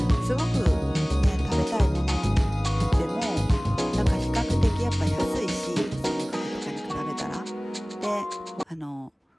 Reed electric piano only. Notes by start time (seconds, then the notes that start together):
Already playing: F#3 A#3 C#4 D#4 A#4
0.66 F#3 A#3 C#4 D#4 A#4
1.51 F#3 A#3 C#4 D#4 A#4
1.79 F3 B3 C#4 D#4 G#4
2.92 F3 B3 C#4 D#4 G#4
3.77 F3 B3 C#4 D#4 G#4
4.05 F#3 B3 C#4 D#4 A#4
5.18 F#3 B3 C#4 D#4 A#4
6.04 F#3 B3 C#4 D#4 A#4
6.32 F#3 G#3 B3 D#4 A#4
8.58 F#3 A#3 C#4 D#4 A#4